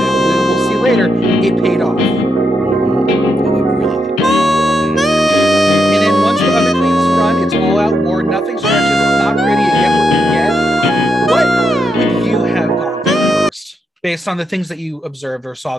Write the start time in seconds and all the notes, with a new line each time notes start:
Already playing: C2 A#3 C4 F#4 G#4 C5
0.13 D#4 F#4 A#4 C5
0.49 D#4 F#4 A#4 C5
0.86 A#1 F#3 A#3 C4 D#4 F#4 A#4 C5
1.23 G#2 F#3 A#3 C4 D#4 F#4 A#4 D#5
1.62 D#4 F#4 A#4 C5
1.98 C2 G#2 F#3 A#3 C4 D#4 F#4 A#4 C5
2.35 D#4 F#4 A#4 D#5
2.71 D#4 F#4 A#4 C5
3.06 C#2 C4 D#4 F#4 A#4 C5
3.11 F#3 A#3
3.44 D#4 F#4 A#4 D#5 A#5
3.65 F#5
3.82 D#4 F#4 A#4 C5 F5
4.18 D#2 D#3 G3 C#4 D#4 F4 G4 A#4 C#5
4.22 G4 C#5
4.57 F4 G4 A#4 C5
4.93 F4 G4 A#4 C#5
4.98 D#5
5.29 G2 G3 C#4 F4 G4 A#4 D#5
5.67 D#3 G3 C#4 F4 G4 A#4
5.71 F4 C5
6.05 F4 G4 A#4 C#5
6.37 F2 D#3 G3 C#4 F4 D5
6.42 F4 G4 A#4 C#5 D#5
6.74 C5
6.79 F4 G4 A#4 C5 C#5
7.17 F4 G4 A#4 C#5
7.52 D#2 G3 C#4 F4 G4 A#4 C#5
7.90 F4 G4 A#4 C#5
8.28 F4 G4 A#4 C#5
8.62 C#2 C#3 F3 B3 D#4 F4 G#4 B4 C#5 D#5 F5
8.99 F4 G#4 B4 D#5
9.35 F4 G#4 B4 C#5 G#5
9.72 D#2 F3 B3 D#4 F4 G#4 B4 F5
10.10 C#3 F3 B3 D#4 F4 G#4 B4 D#5
10.47 F4 G#4 B4 D#5
10.52 F5
10.82 B1 C#3 F3 B3 D#4 F4 G#4 B4 C#5
10.90 G#5
11.21 F4 G#4 B4 D#5
11.28 F5
11.58 F4 G#4 B4 D#5
11.77 D#5
11.94 A#1 F3 B3 D#4 F4 G#4 B4 D#5
12.33 F4 G#4 B4 F5
12.68 F4 G#4 B4 D#5 A#5
13.04 G#1 G#2 F#3 A#3 F#4 G#4 A#4 C5 D#5
13.08 C4
13.42 F#4 A#4 C5 D#5